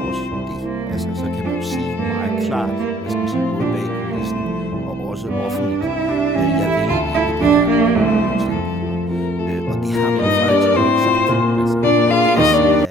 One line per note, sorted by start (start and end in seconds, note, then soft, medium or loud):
0.00 0.30 C2 medium
0.00 0.32 C4 medium
0.00 0.29 F4 soft
0.00 0.61 C5 medium
0.00 0.30 C5 soft
0.32 0.87 C2 medium
0.32 0.40 G3 medium
0.61 0.93 A#3 medium
0.61 0.87 E4 soft
0.61 0.87 C5 soft
0.89 1.95 F2 soft
0.89 1.16 A3 medium
0.89 2.48 A4 medium
1.17 1.42 A3 soft
1.17 1.25 C4 medium
1.17 1.42 C5 soft
1.44 1.53 D4 medium
1.44 1.69 F4 soft
1.44 1.69 C5 soft
1.71 1.96 A3 soft
1.71 1.79 C4 medium
1.71 1.96 C5 soft
1.98 3.02 G2 soft
1.98 2.27 A#3 medium
2.25 2.49 G3 soft
2.25 2.54 A3 medium
2.25 2.50 A#4 soft
2.52 2.79 G3 medium
2.52 2.76 E4 soft
2.52 3.08 E4 medium
2.52 2.76 A#4 soft
2.79 3.03 G3 soft
2.79 2.87 A#3 medium
2.79 3.03 A#4 soft
3.06 3.58 A2 medium
3.06 3.32 A3 medium
3.06 3.62 F4 medium
3.32 3.57 F3 soft
3.32 3.40 C4 medium
3.32 3.58 C5 soft
3.60 4.14 A#2 medium
3.60 3.69 D4 medium
3.60 4.15 G4 medium
3.87 4.13 G3 soft
3.87 4.16 A#3 medium
3.87 4.13 A#4 soft
4.15 4.70 C2 soft
4.15 4.71 A3 medium
4.15 4.98 C5 soft
4.44 4.69 F3 soft
4.44 4.69 A4 soft
4.72 5.26 C2 soft
5.00 5.25 G3 soft
5.00 5.25 G4 soft
5.27 5.81 G2 soft
5.27 5.56 B3 medium
5.27 5.79 D5 medium
5.54 5.80 G3 soft
5.54 5.82 D4 medium
5.54 5.80 G4 soft
5.80 6.34 C2 medium
5.80 6.10 E4 medium
5.80 6.87 E5 medium
6.08 6.33 G3 soft
6.08 6.36 D4 medium
6.08 6.33 G4 soft
6.34 6.87 A1 medium
6.34 6.62 C#4 medium
6.62 6.87 A3 soft
6.62 6.88 E4 medium
6.62 6.87 G4 soft
6.88 7.40 D2 medium
6.88 6.96 F4 loud
6.88 7.44 A4 medium
7.14 7.39 A3 soft
7.14 7.22 E4 loud
7.14 7.39 F4 medium
7.41 7.94 A#1 medium
7.41 7.67 D4 loud
7.41 7.96 G4 medium
7.68 7.96 A#3 medium
7.68 7.93 A#3 soft
7.68 7.93 G4 medium
7.95 8.50 C2 medium
7.95 8.24 A3 medium
7.95 8.50 C5 medium
8.22 8.52 G3 medium
8.22 8.49 A#3 soft
8.22 8.49 E4 soft
8.51 9.64 F2 medium
8.51 9.09 F3 medium
8.51 9.03 A4 soft
8.80 9.07 A3 soft
8.80 9.07 F4 soft
9.09 9.36 C4 soft
9.09 9.36 F4 soft
9.09 9.40 A#4 medium
9.39 9.64 A3 soft
9.39 9.64 F4 soft
9.39 9.67 A4 soft
9.67 10.20 A#2 medium
9.81 10.03 A#3 medium
9.93 10.22 A#3 medium
9.93 10.16 F4 medium
9.93 10.20 A#4 medium
10.08 10.22 A#4 medium
10.21 10.74 G2 medium
10.21 10.49 D#4 medium
10.21 10.50 D#5 loud
10.35 10.57 A#3 medium
10.47 10.77 D4 medium
10.47 10.70 G4 medium
10.47 10.78 D5 loud
10.63 10.76 A#4 medium
10.75 11.28 A2 medium
10.75 11.56 C4 medium
10.75 11.56 C5 loud
10.89 11.11 C4 medium
11.03 11.24 F4 medium
11.16 11.30 C5 medium
11.29 11.81 A#2 medium
11.42 11.64 A#3 medium
11.56 11.78 F4 medium
11.70 11.83 A#4 medium
11.82 12.36 A#2 medium
11.82 12.08 D4 loud
11.82 12.12 D5 loud
11.97 12.18 A#3 medium
12.10 12.37 F4 loud
12.10 12.32 G#4 medium
12.10 12.37 F5 loud
12.23 12.37 A#4 medium
12.37 12.85 D#2 medium
12.37 12.44 D#4 loud
12.37 12.55 D#5 loud
12.51 12.73 A#3 medium
12.51 12.85 D4 medium
12.51 12.85 D5 loud
12.64 12.85 G4 medium
12.78 12.85 A#4 medium